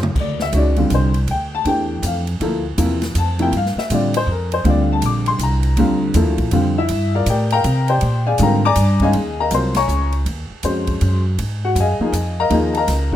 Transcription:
Already playing: F#2
0.03 mid tom
0.15 D2, kick, crash
0.20 D5
0.40 E5, snare
0.53 C#2 D#3 G#3 C#4 F#4, hi-hat pedal, ride
0.57 D5
0.76 D3 G3 C4 F4, ride
0.90 C2, hi-hat pedal, ride
0.94 C5
1.14 ride
1.27 D2 G5, ride
1.55 A5
1.65 E2 E3 A3 D4 G4 G5, ride
2.02 F2 F5, hi-hat pedal, ride
2.27 ride
2.40 D2 F3 A#3 E4 A4, ride
2.78 E2 C3 F3 A#3 E4, hi-hat pedal, ride
3.02 snare, ride
3.15 F2 A5, hi-hat pedal, ride
3.39 C3 F3 A#3 E4 G5, ride
3.52 G2, ride
3.57 F5
3.66 snare
3.76 E5, muted upright bass stroke, snare
3.90 A2 D3 G3 C4 F4 D5, hi-hat pedal, ride
4.14 C5, ride
4.27 F2
4.32 A#4
4.52 C5, ride
4.64 D2 D3 G3 C4 F4, ride
4.70 D5
4.81 F5
4.93 A5
5.02 A#1 D6, hi-hat pedal, ride
5.26 C6, ride
5.39 C2, hi-hat pedal, ride
5.43 A#5
5.63 ride
5.77 D2 D3 G3 C4 F4, ride
6.14 E2 F3 A#3 E4 A4, hi-hat pedal, ride
6.26 D2
6.38 A#1, kick, ride
6.51 F2 D3 G3 C4 F4, ride
6.78 E4 E5
6.88 G2, ride
7.15 F4 A#4 D5 F5
7.26 A2 G4 A#4 G5, hi-hat pedal, ride
7.30 D5
7.50 A#4 F5 G5 A#5, ride
7.64 C3, hi-hat pedal, ride
7.88 G4 C5 D5 G5, ride
8.01 A#2, ride
8.27 G#4 D5 F5 G#5
8.38 G#2 D3 G3 C4 F4, hi-hat pedal, ride
8.43 A#4 F5 G5 A#5
8.65 D5 G#5 A#5 D6
8.75 G2, hi-hat pedal, ride
9.00 D#3 G#3 C#4 D#4 G#4 D#5 F5 G#5, kick, ride
9.13 D#2, ride
9.40 A#4 D#5 F5 A#5
9.51 C2 F#3 C4 F4 A#4 C5 C6, hi-hat pedal, ride
9.75 C#5 G#5 A#5 C#6, snare, ride
9.88 C#2, hi-hat pedal
10.12 ride
10.26 D#2, ride
10.50 muted upright bass stroke
10.63 F2 G#3 C#4 F#4 C5, hi-hat pedal, ride
10.87 kick, ride
11.01 F#2, ride
11.39 G#2, ride
11.65 F#4 F#5
11.75 F#2, hi-hat pedal, ride
11.80 G#4 D#5 F5 G#5
12.00 F3 A#3 D#4 G#4, muted upright bass stroke
12.12 F2, hi-hat pedal, ride
12.40 A#4 D#5 F5 A#5
12.50 D#2 F3 A#3 D#4 G#4, ride
12.73 A5, ride
12.77 A#4 D#5 F5 A#5
12.87 C#2, snare, hi-hat pedal, ride
13.12 D#3 G#3, kick

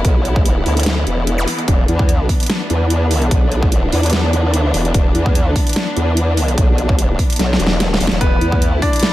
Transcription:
Already playing: E3 B3 E4
0.05 B1, kick, closed hi-hat
0.25 closed hi-hat
0.36 kick
0.46 closed hi-hat
0.66 D2, open hi-hat
0.77 closed hi-hat
0.80 closed hi-hat
0.83 snare, closed hi-hat
0.86 closed hi-hat
1.07 E1, closed hi-hat
1.27 closed hi-hat
1.38 zap
1.48 open hi-hat
1.59 closed hi-hat
1.68 E1 D4, kick, closed hi-hat
1.88 E2, closed hi-hat
1.99 kick
2.09 closed hi-hat
2.29 kick, open hi-hat
2.40 closed hi-hat
2.43 closed hi-hat
2.46 snare, closed hi-hat
2.50 closed hi-hat
2.70 E2, closed hi-hat
2.90 closed hi-hat
3.11 open hi-hat
3.22 closed hi-hat
3.31 B1, kick, closed hi-hat
3.52 closed hi-hat
3.63 kick
3.72 closed hi-hat
3.92 E2, open hi-hat
4.03 closed hi-hat
4.06 closed hi-hat
4.10 snare, closed hi-hat
4.13 closed hi-hat
4.33 closed hi-hat
4.49 D#2
4.54 closed hi-hat
4.74 E1, open hi-hat
4.85 closed hi-hat
4.94 E1, kick, closed hi-hat
5.15 E2, closed hi-hat
5.26 kick
5.35 closed hi-hat
5.56 kick, open hi-hat
5.67 closed hi-hat
5.69 closed hi-hat
5.73 snare, closed hi-hat
5.76 closed hi-hat
5.96 E2, closed hi-hat
6.17 closed hi-hat
6.37 open hi-hat
6.48 closed hi-hat
6.58 B1, kick, closed hi-hat
6.78 closed hi-hat
6.89 kick
6.99 closed hi-hat
7.19 kick, open hi-hat
7.30 closed hi-hat
7.33 closed hi-hat
7.36 B1, snare, closed hi-hat
7.39 closed hi-hat
7.53 snare
7.60 E1, closed hi-hat
7.67 snare
7.80 snare, closed hi-hat
7.94 snare
8.01 E1, open hi-hat
8.07 snare
8.12 E1, closed hi-hat
8.21 E1 A3 B3 E4 B4, kick, closed hi-hat
8.41 E2, closed hi-hat
8.52 kick
8.62 closed hi-hat
8.82 D4 D5, kick, open hi-hat
8.93 closed hi-hat
8.96 closed hi-hat
8.99 snare, closed hi-hat
9.03 closed hi-hat

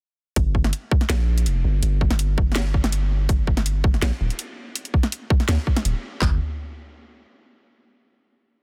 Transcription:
0.36 G1, kick, closed hi-hat
0.55 kick
0.64 snare
0.73 closed hi-hat
0.91 kick
1.01 snare
1.10 A#1, snare, closed hi-hat
1.38 closed hi-hat
1.46 F1, closed hi-hat
1.64 G1
1.82 G1, closed hi-hat
2.01 kick
2.11 G1, snare
2.19 closed hi-hat
2.38 kick
2.52 snare
2.56 snare, closed hi-hat
2.74 kick
2.84 snare, closed hi-hat
2.92 closed hi-hat
3.29 kick, closed hi-hat
3.47 kick
3.57 snare
3.66 closed hi-hat
3.84 kick
3.94 snare
4.02 A#1, snare, closed hi-hat
4.21 D1
4.30 closed hi-hat
4.39 closed hi-hat
4.75 closed hi-hat
4.85 closed hi-hat
4.94 kick
5.03 snare
5.12 closed hi-hat
5.30 kick
5.40 snare
5.49 D2, snare, closed hi-hat
5.67 kick
5.76 snare, closed hi-hat
5.85 D1, closed hi-hat
6.22 G1, kick, clap, floor tom

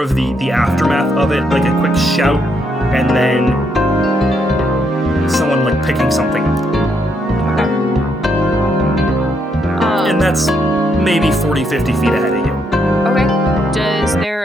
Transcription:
0.10 C2 C3 G3 A#3 D#4
0.56 D#2
0.66 F2
0.84 G3 C4 D#4 A#4
1.22 D#2 C#3 F3 G#3
1.50 F3 C#4 D#4 G#4
1.78 muted fretless electric bass stroke
1.96 D#2
2.24 A1 F3 C#4 D#4 G#4
2.35 G#1 C3 A#3 F#4
2.81 A#1
2.91 D#2
3.09 G#3 C4 F#4 A#4
3.46 C#2 D#3 G3 C4 F4
3.65 muted fretless electric bass stroke
3.75 G#1 G3 D#4 F4 C5
4.03 G#4 F5
4.21 C2 G4 D#5
4.32 F4 C#5
4.49 C#2 D#4 C5
4.59 C2 D#3 A#3 C4 G4
5.05 D#2
5.15 F2
5.33 A#3 D#4 G4 C5
5.71 D#2 D#3 G#3 C#4 F4
5.99 G#3 D#4 F4 C#5
6.28 muted fretless electric bass stroke
6.45 D#2
6.73 A1 G#3 D#4 F4 C#5
6.84 G#1 C3 A#3 F#4
7.29 A#1
7.39 D#2
7.57 G#3 B3 F#4 A#4
7.64 C4
7.96 C#2 D#3 G3 C4 F4
8.13 muted fretless electric bass stroke
8.23 G#1 G3 D#4 F4 C5
8.52 G#1
8.80 D2
8.97 C#2 G3 D#4 F4 C5
9.07 C2 A#3 G4
9.53 D#2
9.63 F2
9.81 A#3 D#4 G4 C5
10.19 D#2 D#3 G#3 C#4 F4
10.47 G#3 D#4 F4 C#5
10.76 muted fretless electric bass stroke
10.94 D#2
11.21 A1 G#3 D#4 F4 C#5
11.31 G#1 C3 A#3 F#4
11.78 A#1
11.88 D#2
12.05 G#3 C4 F#4 A#4
12.44 C#2 D#3 G3 C4 F4
12.62 muted fretless electric bass stroke
12.72 G#1 G3 D#4 F4 C5
13.00 muted fretless electric bass stroke
13.18 C2 G#4 F5
13.29 A#4 G5
13.46 C#2 G4 D#5
13.56 C2 A#3 G4
13.85 A#4
14.02 D#2 D#4 C5
14.12 F2

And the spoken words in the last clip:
of the the aftermath of it, like a quick shout, and then someone like picking something up, Okay. Um, and that's maybe 40, 50 feet ahead of you. okay. Does there